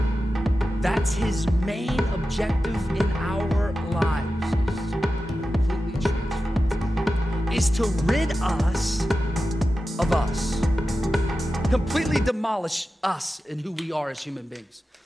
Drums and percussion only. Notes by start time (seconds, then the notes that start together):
0.35 darbuka ka, darbuka tek
0.46 kick
0.61 cross-stick, darbuka tek, low conga
0.87 mid tom, darbuka ka
0.97 kick, cross-stick, high conga, darbuka tek
1.12 high conga
1.22 mid tom, darbuka tek, low conga
1.48 kick
1.63 darbuka tek
1.88 high conga, darbuka tek, darbuka dum
1.98 kick, cross-stick
2.24 darbuka tek
2.38 darbuka ka
2.49 kick, mid tom, darbuka tek
2.65 cross-stick, mid tom
2.74 darbuka ka, low conga
2.90 mid tom, darbuka tek
3.00 kick, cross-stick, high conga
3.15 darbuka ka, darbuka tek
3.40 darbuka ka
3.51 kick, darbuka tek
3.76 darbuka tek
3.92 high conga, darbuka dum
4.02 kick, cross-stick
4.17 darbuka tek
4.42 darbuka ka, darbuka tek
4.53 kick
4.68 cross-stick, low conga
4.78 darbuka tek
4.93 mid tom, darbuka ka
5.03 kick, cross-stick, darbuka tek, high conga
5.18 high conga
5.29 mid tom, low conga
5.43 darbuka tek
5.54 kick
5.70 darbuka tek
5.94 high conga, darbuka dum
6.05 kick, cross-stick, darbuka tek
6.31 darbuka tek
6.45 darbuka ka
6.56 kick, mid tom, high conga
6.71 cross-stick, mid tom, darbuka tek
6.81 darbuka ka, low conga
6.97 mid tom, darbuka tek
7.07 kick, cross-stick, high conga
7.22 darbuka ka
7.33 darbuka tek
7.47 darbuka ka
7.58 kick, closed hi-hat
7.83 open hi-hat, darbuka tek
7.98 closed hi-hat, high conga, darbuka dum
8.09 kick, cross-stick, closed hi-hat, darbuka tek
8.24 closed hi-hat
8.34 open hi-hat
8.49 closed hi-hat, darbuka ka, darbuka tek
8.60 kick, closed hi-hat
8.74 cross-stick, darbuka tek, low conga
8.85 open hi-hat
9.00 closed hi-hat, mid tom, darbuka ka
9.10 kick, cross-stick, closed hi-hat, high conga, darbuka tek
9.25 high conga
9.36 open hi-hat, mid tom, darbuka tek, low conga
9.51 closed hi-hat
9.61 kick, closed hi-hat
9.77 darbuka tek
9.87 open hi-hat
10.02 closed hi-hat, darbuka tek, high conga, darbuka dum
10.12 kick, cross-stick, closed hi-hat
10.28 closed hi-hat
10.38 open hi-hat, darbuka tek
10.52 closed hi-hat, darbuka ka
10.63 kick, closed hi-hat, mid tom, darbuka tek
10.78 cross-stick, mid tom
10.88 open hi-hat, darbuka ka, low conga
11.03 closed hi-hat, mid tom, darbuka tek
11.14 kick, cross-stick, open hi-hat, high conga
11.29 darbuka ka, darbuka tek
11.39 open hi-hat
11.54 closed hi-hat, darbuka ka
11.65 kick, closed hi-hat, darbuka tek
11.90 open hi-hat, darbuka tek
12.05 closed hi-hat, high conga, darbuka dum
12.15 kick, cross-stick, closed hi-hat